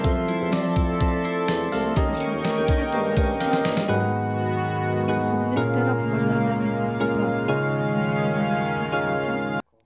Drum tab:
HH |x-x-x-x-x-x-x-o-|x-x-x-x-x-x-x-o-|----------------|----------------|
SD |----o-------o---|----o-------oooo|----------------|----------------|
BD |o-----o-o-------|o-----o---o-----|----------------|----------------|

HH |----------------|
SD |----------------|
BD |----------------|